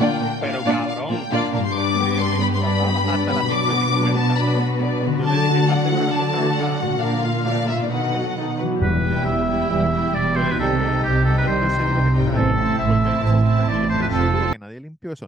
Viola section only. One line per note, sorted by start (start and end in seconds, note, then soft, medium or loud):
0.00 0.19 A#3 soft
0.00 0.20 D4 soft
0.21 0.29 A#3 soft
0.21 0.29 D4 soft
0.44 0.52 A#3 soft
0.44 0.52 D4 soft
0.66 0.86 A#3 soft
0.66 0.86 D4 soft
1.11 1.19 A#3 soft
1.11 1.19 D4 soft
1.30 1.51 A#3 soft
1.30 1.51 D4 medium
1.53 1.61 A#3 soft
1.53 1.61 D4 soft
1.75 1.95 G3 soft
1.75 1.95 D4 soft
1.96 2.18 B3 soft
2.19 2.40 G3 soft
2.19 2.40 D4 soft
2.39 2.62 B3 soft
2.61 2.82 G3 soft
2.61 2.82 D4 soft
2.84 3.06 B3 soft
3.05 3.27 G3 soft
3.05 3.27 D4 soft
3.27 3.49 B3 soft
3.50 3.70 F#3 soft
3.50 3.70 D4 soft
3.71 3.93 B3 soft
3.93 4.15 F#3 soft
3.93 4.15 D4 soft
4.15 4.37 B3 soft
4.38 4.58 F#3 soft
4.38 4.58 D4 soft
4.58 4.80 B3 soft
4.81 5.03 F#3 soft
4.81 5.03 D4 soft
5.03 5.25 B3 soft
5.26 5.46 F#3 soft
5.26 5.46 D4 soft
5.48 5.70 A3 soft
5.48 5.69 F#4 soft
5.70 5.92 F#3 soft
5.70 5.91 D4 soft
5.91 6.13 A3 soft
5.91 6.13 F#4 soft
6.13 6.33 F#3 soft
6.13 6.33 D4 soft
6.34 6.56 A3 soft
6.34 6.57 F#4 soft
6.57 6.79 F#3 soft
6.57 6.79 D4 soft
6.80 7.01 A3 soft
6.80 7.01 F#4 soft
7.00 7.21 F3 soft
7.00 7.21 D4 soft
7.22 7.45 A#3 soft
7.22 7.45 F4 soft
7.46 7.68 F3 soft
7.46 7.68 D4 soft
7.67 7.91 A#3 soft
7.67 7.90 F4 soft
7.91 8.12 D#3 soft
7.91 8.12 D#4 soft
8.14 8.36 F#3 soft
8.14 8.36 F#4 soft
8.37 8.59 D#3 soft
8.37 8.59 D#4 soft
8.59 8.81 F#3 soft
8.59 8.81 F#4 soft
9.04 9.47 G3 soft
9.48 9.91 G3 soft
9.93 10.36 G3 soft
10.37 10.58 G3 soft
10.59 10.81 G3 soft
10.82 11.25 G3 soft
11.27 11.68 G3 soft
11.70 12.12 G3 soft
12.14 12.35 G3 soft
12.57 13.00 C4 soft
13.02 13.43 C4 soft
13.44 13.88 C4 soft
13.89 14.08 C4 soft
14.10 14.30 C4 soft
14.31 14.53 C4 soft